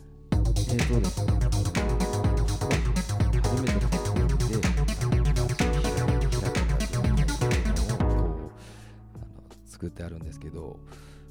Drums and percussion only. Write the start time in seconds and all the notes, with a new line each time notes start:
0.32 kick, tambourine
0.45 closed hi-hat, tambourine
0.56 open hi-hat, tambourine
0.69 closed hi-hat, tambourine
0.80 kick, clap, tambourine
0.93 closed hi-hat
1.04 open hi-hat, tambourine
1.17 closed hi-hat, tambourine
1.28 kick, tambourine
1.41 closed hi-hat
1.52 open hi-hat, tambourine
1.65 closed hi-hat, tambourine
1.76 kick, clap, tambourine
1.89 closed hi-hat, tambourine
2.00 open hi-hat, tambourine
2.13 closed hi-hat, tambourine
2.24 kick, tambourine
2.37 closed hi-hat, tambourine
2.48 open hi-hat, tambourine
2.61 closed hi-hat, tambourine
2.72 kick, clap, tambourine
2.85 closed hi-hat
2.96 open hi-hat, tambourine
3.09 closed hi-hat, tambourine
3.20 kick, tambourine
3.33 closed hi-hat
3.44 open hi-hat, tambourine
3.57 closed hi-hat, tambourine
3.68 kick, clap, tambourine
3.81 closed hi-hat, tambourine
3.92 open hi-hat, tambourine
4.05 closed hi-hat, tambourine
4.16 kick, tambourine
4.29 closed hi-hat, tambourine
4.40 open hi-hat, tambourine
4.53 closed hi-hat, tambourine
4.64 kick, clap, tambourine
4.77 closed hi-hat
4.88 open hi-hat, tambourine
5.01 closed hi-hat, tambourine
5.12 kick, tambourine
5.25 closed hi-hat
5.36 open hi-hat, tambourine
5.49 closed hi-hat, tambourine
5.60 kick, clap, tambourine
5.73 closed hi-hat, tambourine
5.84 open hi-hat, tambourine
5.97 closed hi-hat, tambourine
6.08 kick, tambourine
6.21 closed hi-hat, tambourine
6.32 open hi-hat, tambourine
6.45 closed hi-hat, tambourine
6.56 kick, clap, tambourine
6.69 closed hi-hat, tambourine
6.80 open hi-hat, tambourine
6.93 closed hi-hat, tambourine
7.04 kick, tambourine
7.17 closed hi-hat, tambourine
7.28 open hi-hat, tambourine
7.41 closed hi-hat, tambourine
7.52 kick, clap, tambourine
7.65 closed hi-hat, tambourine
7.76 open hi-hat, tambourine
7.89 closed hi-hat, tambourine
8.00 kick